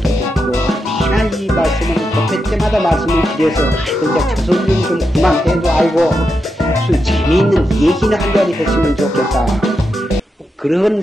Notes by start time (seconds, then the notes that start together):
0.05 A1 A2 C#4 G4 B4, kick, closed hi-hat
0.21 C#4 C#5, closed hi-hat
0.36 G3 B3, muted overdriven electric guitar stroke, kick, closed hi-hat
0.52 G1 C#4 E4 G4 B4 E5, closed hi-hat
0.67 G3 B3 C#4 C#5, muted overdriven electric guitar stroke, snare
0.86 A2 C#4 G4 B4, closed hi-hat
0.99 A1 C#3 G3 B3 E4 E5, muted overdriven electric guitar stroke, kick, closed hi-hat
1.17 muted overdriven electric guitar stroke, kick, closed hi-hat
1.32 muted overdriven electric guitar stroke, closed hi-hat
1.48 C#3 G3 B3 C4 C5, muted overdriven electric guitar stroke, kick, closed hi-hat
1.64 A1 C#4 G4 B4 C#5, closed hi-hat
1.81 A2 C#4 G4 B4, snare, closed hi-hat
1.95 A2 A3 A4, muted overdriven electric guitar stroke, snare
2.12 A2 C#4 G4 B4, snare, closed hi-hat
2.27 C#3 G3 B3, muted overdriven electric guitar stroke, closed hi-hat
2.44 G#1 G3 B3, muted overdriven electric guitar stroke, snare, closed hi-hat
2.60 A1 A2 C#4 G4 B4, kick, closed hi-hat
2.77 C#4 C#5
2.91 G3 B3, muted overdriven electric guitar stroke, kick, closed hi-hat
3.08 G1 C#4 E4 G4 B4 E5, closed hi-hat
3.23 G3 B3 C#4 C#5, muted overdriven electric guitar stroke, snare
3.40 A2 C#4 G4 B4, closed hi-hat
3.55 A1 C#3 G3 B3 E4 E5, muted overdriven electric guitar stroke, closed hi-hat
3.71 muted overdriven electric guitar stroke, kick, closed hi-hat
3.86 C4 F#4 A#4, closed hi-hat
4.00 C#4 G4 B4 C5, closed hi-hat
4.04 C#3 G3 B3 C4
4.19 A1 C#4 C#5, muted overdriven electric guitar stroke, closed hi-hat
4.36 A2, muted overdriven electric guitar stroke, snare, closed hi-hat
4.51 G3 B3, muted overdriven electric guitar stroke, snare
4.68 A2 C#4 G4 B4, kick
4.83 G3 B3, muted overdriven electric guitar stroke, closed hi-hat
5.00 B1, muted overdriven electric guitar stroke, snare, closed hi-hat
5.15 C2 C3 A#4 D5 E5, kick, closed hi-hat
5.31 D4 D5, closed hi-hat
5.47 E3 A#3, muted overdriven electric guitar stroke, kick, closed hi-hat
5.63 A#1 C4 A#4 C5 D5 E5, closed hi-hat
5.78 E3 A#3 A#4, muted overdriven electric guitar stroke, snare
5.96 C3 A#4 D5 E5, closed hi-hat
6.10 C2 D3 E3 A3 A#3 A4, muted overdriven electric guitar stroke, kick, closed hi-hat
6.28 muted overdriven electric guitar stroke, kick, closed hi-hat
6.43 muted overdriven electric guitar stroke, closed hi-hat
6.59 C2 D3 E3 A#3 A#4 D5 E5, kick, closed hi-hat
6.73 A#2 C4 C5, muted overdriven electric guitar stroke, closed hi-hat
6.91 A#1 C3, muted overdriven electric guitar stroke, kick, snare, closed hi-hat
7.05 D2 C3 A3 A4, muted overdriven electric guitar stroke
7.09 snare
7.24 C2 A#4 D5 E5
7.38 D3 E3 A#3, muted overdriven electric guitar stroke, mid tom
7.55 A#1 E3 A#3, muted overdriven electric guitar stroke, floor tom
7.70 A1 A2 A3 C#4 G4 B4, kick, closed hi-hat
7.86 C#4 C#5, closed hi-hat
8.02 G3 B3, muted overdriven electric guitar stroke, muted clean electric guitar stroke, kick, closed hi-hat
8.18 G1 G3 C#4 E4 G4 B4 E5, closed hi-hat
8.33 G3 B3 C#4 C#5, muted overdriven electric guitar stroke, snare
8.51 A2 C#4 G4 B4, closed hi-hat
8.65 A1 C#3 G3 A3 B3 E4 E5, muted overdriven electric guitar stroke, closed hi-hat
8.83 muted overdriven electric guitar stroke, kick, closed hi-hat
8.98 G3 C#4 G4 B4, closed hi-hat
9.14 C#3 G3 B3 C4 C5, muted clean electric guitar stroke, closed hi-hat
9.31 A1 C#4 C#5, muted overdriven electric guitar stroke, closed hi-hat
9.47 A2 G3, muted overdriven electric guitar stroke, snare, closed hi-hat
9.62 G3 A3 B3, muted overdriven electric guitar stroke, snare
9.79 A2, muted clean electric guitar stroke, muted overdriven electric guitar stroke, kick, snare, closed hi-hat
9.93 G3 B3, closed hi-hat
10.10 G#1 G3 C#4 G4 B4, snare, closed hi-hat